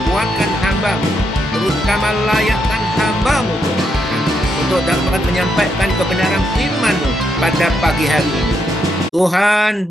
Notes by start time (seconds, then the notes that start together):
Already playing: A5
0.06 A1 A2 E3 A3, kick, crash
0.22 A1
0.37 A1 A2 E3 A3, snare, crash
0.53 A1 A2 E3 A3
0.63 kick
0.70 A1 A2 E3 A3, kick, crash
0.86 A1
1.02 F#2 A2 E3 A3, snare, crash
1.17 A2 E3 A3, kick
1.33 D2 D3 A3 D4, kick, crash
1.52 A2 D5
1.66 C#2 D3 A3 D4, snare, crash
1.70 E5
1.82 C2 C3 G3 C4 A5, kick
1.98 C2 C3 G3 C4, crash
2.16 C2
2.31 C2 C3 G3 C4, snare, crash
2.35 C6
2.46 B1 C3 G3 C4 A5, kick
2.62 A1 A2 E3 A3, kick, crash
2.80 A1
2.94 A1 A2 E3 A3, snare, crash
3.13 A1 A2 E3 A3
3.22 kick
3.28 A1 A2 E3 A3, kick, crash
3.45 A1
3.61 F#2 A2 E3 A3, snare
3.77 A2 E3 A3 G4 E5, snare
3.93 D2 D3 A3 D4 F#4 C5 E5, kick, crash
4.10 A2 C5 E5
4.26 D2 D3 A3 D4 F#4 D5, snare, crash
4.43 C2 C3 E3 G3 C4 E4 A4 D5, kick, crash
4.59 C2 C3 E3 G3 C4 E4 A4 D5, crash
4.76 C2 E5
4.91 C2 C3 E3 G3 C4 E4, snare, crash
5.07 G1 C3 E3 G3 C4 E4, kick
5.24 A1 A2 E3 A3 C#4 E4, kick, crash
5.41 A1 B5
5.55 A1 A2 E3 A3 C#4 E4, snare, crash
5.72 A1 A2 E3 A3 C#4 E4
5.82 kick
5.88 A1 A2 E3 A3 C#4 E4 B5, kick, crash
6.05 A1
6.09 F#5
6.21 F#2 A2 E3 A3 C#4 E4 B5, snare, crash
6.38 A2 E3 A3 C#4 E4 A5, kick
6.55 D2 D3 A3 D4 F#4 F#5, kick, crash
6.70 A2 D5
6.86 D2 D3 A3 D4 F#4 F#5, snare, crash
7.03 C2 C3 E3 G3 C4 E4 E5, kick
7.20 C2 C3 E3 G3 C4 E4 C5, crash
7.37 C2 A4
7.52 C2 C3 E3 G3 C4 E4 C5, snare, crash
7.69 B1 C3 E3 G3 C4 E4 B4, kick
7.86 A1 A2 E3 A3 C#4 E4 A4, kick, crash
8.01 A1 E4
8.17 A1 A2 E3 A3 C#4 E4, snare, crash
8.32 A1 E3 A3 C#4 E4
8.37 A2
8.43 kick
8.51 A1 A2 E3 A3 C#4 E4, kick, snare
8.67 A1, snare
8.83 F#2 A2 E3 A3 C#4 E4, snare
8.99 A2 E3 A3 C#4 E4, snare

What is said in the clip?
kuatkan hambamu, terutama layakkan hambamu Tuhan untuk dapat menyampaikan kebenaran firman-Mu pada pagi hari ini. Tuhan